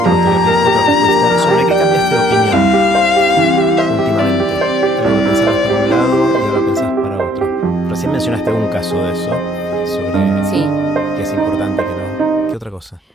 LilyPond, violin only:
\new Staff \with { instrumentName = "Violin" } { \time 3/4 \key f \dorian \tempo 4 = 72 bes''2 g''4 | f''4. e''8 d''4 | d''4 c''4 r4 | ees''2.~ |
ees''2. | }